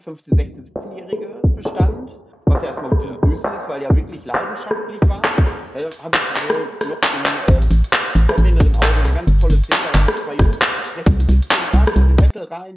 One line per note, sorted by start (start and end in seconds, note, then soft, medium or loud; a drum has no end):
0.32 kick loud
0.54 open hi-hat medium
0.77 clap loud
0.99 open hi-hat medium
1.13 cross-stick medium
1.44 kick medium
1.44 open hi-hat medium
1.66 cross-stick medium
1.66 clap loud
1.80 kick loud
1.89 cross-stick soft
1.89 open hi-hat medium
2.33 open hi-hat medium
2.47 kick loud
2.56 clap loud
2.78 clap medium
2.78 open hi-hat medium
2.92 kick medium
2.92 cross-stick medium
3.23 kick loud
3.23 cross-stick medium
3.23 open hi-hat medium
3.45 clap loud
3.68 open hi-hat medium
3.90 kick loud
4.12 open hi-hat medium
4.35 clap loud
4.57 open hi-hat medium
4.71 cross-stick medium
5.02 kick loud
5.02 open hi-hat medium
5.24 cross-stick medium
5.24 clap loud
5.38 kick loud
5.47 cross-stick soft
5.47 open hi-hat medium
5.92 open hi-hat medium
6.14 clap loud
6.36 clap medium
6.36 open hi-hat medium
6.50 cross-stick medium
6.81 cross-stick soft
6.81 open hi-hat medium
7.03 clap loud
7.26 clap medium
7.26 open hi-hat medium
7.48 7.68 A1 loud
7.48 kick loud
7.48 closed hi-hat medium
7.62 closed hi-hat medium
7.71 7.82 A1 medium
7.71 open hi-hat loud
7.84 closed hi-hat medium
7.93 clap loud
8.15 8.27 A1 loud
8.15 open hi-hat loud
8.29 cross-stick medium
8.38 9.07 A1 medium
8.38 closed hi-hat medium
8.60 kick loud
8.60 open hi-hat loud
8.74 closed hi-hat medium
8.83 cross-stick medium
8.83 clap loud
8.96 closed hi-hat medium
9.05 9.17 C2 medium
9.05 cross-stick soft
9.05 open hi-hat loud
9.27 9.47 G1 loud
9.27 closed hi-hat medium
9.41 closed hi-hat medium
9.50 9.61 G1 medium
9.50 open hi-hat loud
9.64 closed hi-hat medium
9.72 clap loud
9.94 10.06 G1 medium
9.94 clap medium
9.94 open hi-hat loud
10.08 cross-stick medium
10.17 closed hi-hat medium
10.39 10.51 G1 medium
10.39 kick loud
10.39 cross-stick medium
10.39 open hi-hat medium
10.53 closed hi-hat medium
10.62 clap loud
10.75 closed hi-hat soft
10.84 open hi-hat loud
11.06 11.26 C2 loud
11.06 kick loud
11.06 closed hi-hat medium
11.20 closed hi-hat medium
11.29 11.40 C2 medium
11.29 open hi-hat loud
11.42 closed hi-hat medium
11.51 clap loud
11.74 11.85 C2 medium
11.74 open hi-hat loud
11.87 cross-stick medium
11.96 12.30 C2 medium
11.96 closed hi-hat medium
12.18 kick loud
12.18 open hi-hat medium